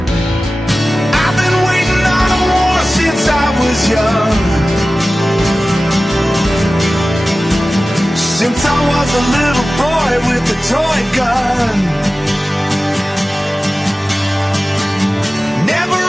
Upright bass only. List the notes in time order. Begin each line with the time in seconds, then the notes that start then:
0.07 A1
0.44 A1
1.14 A1
1.86 B1
2.21 C#2
3.26 C#2
4.32 C2
4.69 C2
5.39 C2
6.11 B1
6.45 E2
7.51 E2
8.58 E1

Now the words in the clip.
I've been waiting on a war since I was young. Since I was a little boy with a toy gun. Never